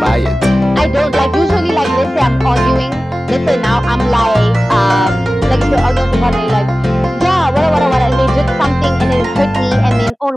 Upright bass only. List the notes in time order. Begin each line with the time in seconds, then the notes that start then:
0.06 C2
0.42 C2
0.78 D2
1.13 E2
1.49 F2
2.20 C2
2.92 F1
3.64 C2
4.35 A#1
4.70 A#1
5.06 A1
5.42 G1
5.77 F1
6.48 C2
7.20 F1
7.92 C2
8.64 F1
9.35 G1
9.72 A1
10.07 A#1